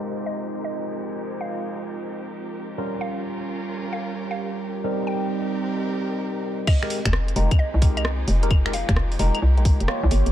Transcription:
Already playing: violin section G#3 C4 D#4 G4 A#4, tine electric piano G#3 D#4 F4 G4 A#4, ambient pad C4 F4 C5 D#5
0.26 synth pluck D#5
0.64 synth pluck D#5
1.41 synth pluck F5
2.78 tine electric piano G3 C#4 F4 A#4, violin section C#4 F4 A#4, ambient pad G4
2.95 ambient pad D6
3.01 synth pluck F5
3.27 ambient pad A#5
3.54 ambient pad G5
3.93 synth pluck F5
4.31 synth pluck F5
4.84 tine electric piano G3 C4 D#4 A#4, ambient pad C4, violin section C4 D#4 G4 A#4
5.07 synth pluck G5
5.27 ambient pad D#5
5.36 ambient pad C5
6.67 violin section G#3 A#3 D#4 G4, ambient pad F4, synth pluck D#5, kick, crash, claves
6.83 tine electric piano G#3 D#4 G4 A#4, finger snap
6.90 open hi-hat
7.05 fm bass F1, finger snap, kick, closed hi-hat
7.13 cross-stick
7.28 closed hi-hat
7.36 fm bass F1, tine electric piano G#3 D#4 G4 A#4, open hi-hat
7.51 kick, closed hi-hat, claves
7.59 synth pluck D#5
7.74 fm bass C2
7.82 tine electric piano G#3 D#4 G4 A#4, kick, open hi-hat
7.97 synth pluck D#5, closed hi-hat, claves
8.05 cross-stick
8.28 fm bass F1, open hi-hat
8.43 tine electric piano G#3 D#4 G4 A#4, closed hi-hat
8.51 kick, claves
8.66 tine electric piano G#3 D#4 G4 A#4, finger snap
8.73 synth pluck F5, open hi-hat
8.89 fm bass F1, finger snap, kick, closed hi-hat
8.96 cross-stick
9.12 open hi-hat
9.19 fm bass F1, tine electric piano G#3 D#4 G4 A#4, open hi-hat
9.35 closed hi-hat, claves
9.42 fm bass C2
9.58 fm bass A#1, tine electric piano G#3 D#4 G4 A#4, closed hi-hat
9.65 kick, open hi-hat
9.80 fm bass F1, closed hi-hat
9.88 tine electric piano A#3 F4 G4 C#5, cross-stick
10.04 fm bass C2
10.11 fm bass G1, violin section C#4 F4, open hi-hat
10.26 fm bass G1, closed hi-hat

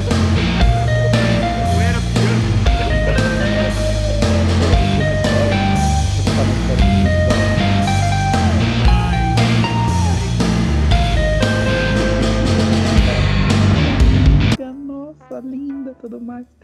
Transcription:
0.10 picked electric bass F1, snare, open hi-hat
0.35 picked electric bass A#1, distorted electric guitar A#2 F3 A#3
0.61 picked electric bass A#1, lead electric guitar F5, kick, open hi-hat
0.88 lead electric guitar D#5
1.13 picked electric bass A#1, distorted electric guitar A#2 F3 A#3, lead electric guitar D5, snare, open hi-hat
1.37 picked electric bass A#1
1.43 lead electric guitar F5
1.63 picked electric bass F2, open hi-hat
1.89 picked electric bass A#1
2.15 picked electric bass A#1, snare, open hi-hat
2.41 picked electric bass G1
2.67 picked electric bass G#1, distorted electric guitar G#2 D#3 G#3, lead electric guitar F5, kick, open hi-hat
2.90 lead electric guitar D#5
3.16 picked electric bass G#1, lead electric guitar C5, snare, open hi-hat
3.40 picked electric bass G#1, lead electric guitar D#5
3.45 distorted electric guitar G#2 D#3 G#3
3.70 picked electric bass G#1, open hi-hat
4.07 lead electric guitar D5
4.22 picked electric bass F1, snare, open hi-hat
4.47 snare
4.61 snare
4.73 picked electric bass G1, distorted electric guitar G2 D3 G3, lead electric guitar F5, kick, open hi-hat
5.00 lead electric guitar D#5
5.24 picked electric bass G1, lead electric guitar D5, snare, open hi-hat
5.51 picked electric bass G1, distorted electric guitar G2 D3 G3, lead electric guitar G5
5.75 picked electric bass D2, open hi-hat
6.02 picked electric bass G1
6.26 picked electric bass G1, snare, open hi-hat
6.52 picked electric bass A#1
6.78 picked electric bass F1, distorted electric guitar G2 D3 G3, lead electric guitar F5, kick, open hi-hat
7.06 lead electric guitar D#5
7.30 picked electric bass G1, snare, open hi-hat
7.34 lead electric guitar D#5
7.56 picked electric bass G1, distorted electric guitar G2 D3 G3
7.61 lead electric guitar F5
7.81 picked electric bass G1, open hi-hat
7.87 lead electric guitar G5
8.02 lead electric guitar F5
8.12 lead electric guitar G5
8.33 picked electric bass F1, snare, open hi-hat
8.58 picked electric bass A#1, distorted electric guitar A#2 F3 A#3
8.85 picked electric bass A#1, lead electric guitar G#5, kick, open hi-hat
9.13 lead electric guitar G5
9.35 picked electric bass A#1, distorted electric guitar A#2 F3 A#3, snare, open hi-hat
9.39 lead electric guitar F5
9.62 picked electric bass A#1, lead electric guitar A#5
9.88 picked electric bass F2, open hi-hat
10.14 picked electric bass A#1
10.39 picked electric bass A#1, snare, open hi-hat
10.66 picked electric bass D2
10.90 picked electric bass G#1, distorted electric guitar G#2 D#3 G#3, lead electric guitar F5, kick, open hi-hat
11.17 lead electric guitar D#5
11.41 picked electric bass G#1, lead electric guitar C5, snare, open hi-hat
11.66 picked electric bass G#1, distorted electric guitar G#2 D#3 G#3, lead electric guitar C5
11.94 picked electric bass G#1, snare
12.21 snare
12.45 picked electric bass F#1, snare
12.58 snare
12.72 snare
12.85 snare
12.96 picked electric bass G1, distorted electric guitar G2 D3, kick, crash
13.10 picked electric bass G1, distorted electric guitar G2 D3
13.36 picked electric bass G1, distorted electric guitar G2 D3
13.47 picked electric bass G1, distorted electric guitar G2 D3, snare, crash
13.73 picked electric bass D#2, distorted electric guitar D#3 A#3
13.87 picked electric bass G1, distorted electric guitar G2 D3
14.00 kick, crash
14.13 picked electric bass G1, distorted electric guitar G2 D3
14.25 picked electric bass G1, distorted electric guitar G2 D3, kick
14.38 picked electric bass A1, distorted electric guitar A2 E3
14.51 picked electric bass G1, distorted electric guitar G2 D3, snare, crash

